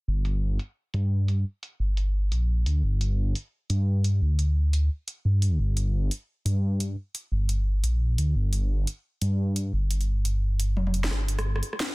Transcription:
0.08 0.58 G1 medium
0.25 closed hi-hat medium
0.59 closed hi-hat medium
0.94 1.45 G2 medium
0.94 closed hi-hat medium
1.28 closed hi-hat medium
1.63 closed hi-hat medium
1.80 2.31 G1 medium
1.97 closed hi-hat medium
2.32 2.65 A#1 loud
2.32 closed hi-hat medium
2.66 2.82 D2 medium
2.66 closed hi-hat medium
2.83 3.34 G1 medium
3.01 closed hi-hat medium
3.35 closed hi-hat medium
3.70 4.20 G2 medium
3.70 closed hi-hat medium
4.04 closed hi-hat medium
4.21 4.89 D2 medium
4.39 closed hi-hat medium
4.73 closed hi-hat medium
5.08 closed hi-hat medium
5.25 5.58 G2 medium
5.42 closed hi-hat medium
5.59 6.10 G1 medium
5.77 closed hi-hat medium
6.11 closed hi-hat medium
6.45 6.96 G2 medium
6.45 closed hi-hat medium
6.80 closed hi-hat medium
7.15 closed hi-hat medium
7.32 7.82 G1 loud
7.49 closed hi-hat medium
7.83 8.17 A#1 loud
7.83 closed hi-hat medium
8.18 8.34 D2 medium
8.18 closed hi-hat medium
8.35 8.86 G1 loud
8.53 closed hi-hat medium
8.87 closed hi-hat medium
9.22 9.72 G2 loud
9.22 closed hi-hat medium
9.56 closed hi-hat medium
9.73 10.76 G1 medium
9.91 closed hi-hat medium
10.01 closed hi-hat soft
10.25 closed hi-hat medium
10.60 closed hi-hat medium
10.76 11.10 F1 medium
10.76 high tom medium
10.87 high tom medium
10.94 closed hi-hat medium
11.04 snare medium
11.11 11.62 G1 medium
11.11 cross-stick medium
11.28 closed hi-hat medium
11.39 cross-stick medium
11.39 closed hi-hat soft
11.56 cross-stick medium
11.63 closed hi-hat medium
11.73 cross-stick medium
11.80 snare loud

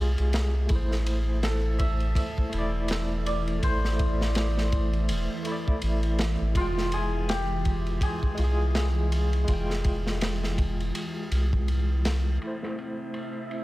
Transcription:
0.00 0.16 C2 medium
0.00 0.65 G#3 medium
0.00 0.67 F4 medium
0.00 0.55 G4 medium
0.00 0.69 G#4 medium
0.18 0.67 C2 medium
0.18 ride soft
0.33 snare loud
0.33 ride medium
0.66 12.42 E3 medium
0.66 2.47 A3 medium
0.66 12.42 E5 medium
0.66 kick loud
0.66 ride medium
0.70 2.14 A1 loud
0.70 2.50 E4 medium
0.75 2.52 C5 medium
0.91 snare soft
1.06 ride medium
1.43 4.36 A4 medium
1.43 snare loud
1.43 ride medium
1.78 2.15 E5 loud
1.78 kick loud
1.78 ride medium
2.00 ride soft
2.15 4.45 E5 medium
2.15 kick loud
2.15 ride medium
2.38 kick medium
2.49 3.60 E1 loud
2.49 3.57 A3 medium
2.49 ride medium
2.54 3.59 E4 medium
2.58 3.62 D5 loud
2.88 snare loud
2.88 ride medium
3.26 5.73 D5 loud
3.26 ride medium
3.47 ride soft
3.59 5.40 A3 medium
3.59 kick loud
3.59 ride medium
3.63 5.11 A1 loud
3.63 5.42 E4 medium
3.63 6.27 C5 loud
3.68 5.45 C5 medium
3.85 snare soft
3.99 kick loud
3.99 ride medium
4.21 snare soft
4.35 snare loud
4.35 ride medium
4.58 snare soft
4.72 kick medium
4.72 ride medium
4.93 ride soft
5.09 5.28 E1 loud
5.09 ride medium
5.42 6.50 A3 medium
5.42 ride medium
5.47 6.52 E4 medium
5.52 6.55 D5 loud
5.68 kick medium
5.82 6.36 A1 medium
5.82 ride medium
6.03 ride soft
6.18 snare loud
6.18 ride medium
6.41 6.54 A1 medium
6.52 7.99 F1 loud
6.52 8.33 G#3 medium
6.52 kick loud
6.52 ride medium
6.56 8.35 F4 medium
6.56 9.93 F4 loud
6.61 8.37 G5 medium
6.78 snare soft
6.92 7.35 G#4 medium
6.92 ride medium
7.29 8.09 G4 loud
7.29 snare loud
7.29 ride medium
7.65 kick medium
7.65 ride medium
7.87 ride soft
8.01 11.64 G#4 medium
8.01 kick loud
8.01 ride medium
8.23 kick loud
8.35 9.45 C2 loud
8.35 9.43 G#3 medium
8.35 ride medium
8.39 9.45 F4 medium
8.44 9.47 G#4 loud
8.75 snare loud
8.75 ride medium
9.12 ride medium
9.33 ride soft
9.44 10.92 F1 loud
9.44 11.25 G#3 medium
9.44 kick loud
9.44 ride medium
9.49 11.28 F4 medium
9.53 11.30 G5 medium
9.70 snare soft
9.84 kick medium
9.84 ride medium
10.07 snare soft
10.21 snare loud
10.21 ride medium
10.44 snare soft
10.58 kick medium
10.58 ride medium
10.80 ride soft
10.95 ride medium
11.31 12.38 C2 loud
11.31 ride medium
11.53 kick medium
11.68 ride medium
12.05 snare loud
12.05 ride medium
12.38 13.64 A3 medium
12.38 13.64 C4 medium
12.38 13.64 E4 medium
12.38 13.64 E5 medium
12.38 ride medium
12.43 13.64 E4 medium
12.47 13.64 C5 medium
12.63 snare soft
12.78 ride medium
13.14 ride medium
13.51 ride medium

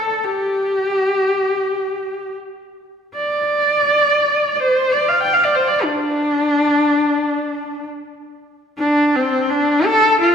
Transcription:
0.00 0.26 A4 medium
0.24 2.35 G4 medium
3.15 4.55 D5 loud
4.55 4.93 C5 medium
4.55 4.61 D5 medium
4.92 5.10 D5 loud
5.08 5.22 F5 medium
5.23 5.35 G5 medium
5.33 5.45 F5 loud
5.44 5.56 D5 medium
5.55 5.69 C5 medium
5.68 5.86 D5 medium
5.84 7.88 D4 medium
8.78 9.17 D4 medium
9.16 9.52 C4 medium
9.50 9.87 D4 loud
9.85 10.20 A4 loud
10.21 10.35 F4 medium

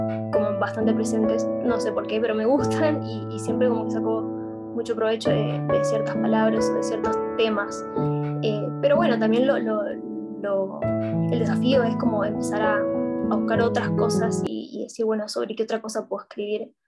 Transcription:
0.00 0.78 A2 soft
0.00 0.34 E5 medium
0.33 1.25 D5 medium
0.81 2.56 A3 soft
0.81 2.57 B3 soft
0.81 2.57 E4 soft
1.24 1.70 C#5 medium
1.68 2.59 B4 medium
2.59 3.46 A2 soft
2.59 4.82 A4 medium
3.48 5.22 A3 soft
3.48 5.22 B3 soft
3.48 5.22 E4 soft
5.25 6.12 D3 soft
5.25 5.70 D5 medium
5.69 6.60 C#5 medium
6.15 7.95 A3 soft
6.15 7.95 E4 soft
6.57 7.05 B4 medium
7.04 7.95 A4 medium
7.96 8.90 D3 soft
7.96 9.87 A4 medium
8.95 10.79 A3 soft
8.95 10.79 E4 soft
10.82 13.51 A2 soft
10.82 11.73 E5 medium
11.12 11.61 E3 soft
11.44 11.92 A3 soft
11.72 12.22 B3 soft
11.72 12.64 B4 medium
12.05 12.53 E4 soft
12.35 12.83 B3 soft
12.64 13.13 E4 soft
12.64 13.54 C#5 medium
12.94 13.43 B3 soft
13.23 13.54 A3 soft
13.54 14.47 G#2 soft
13.54 13.99 B4 medium
13.85 14.33 E3 soft
13.98 14.43 G#4 medium
14.14 14.47 F#3 soft

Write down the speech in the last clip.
como bastante presentes, no sé por qué, pero me gustan y, y siempre como que saco mucho provecho de, ciertas palabras o de ciertos temas. Eh, pero bueno, también lo, el desafío es como empezar a, buscar otras cosas y, decir, bueno, sobre qué otra cosa puedo escribir.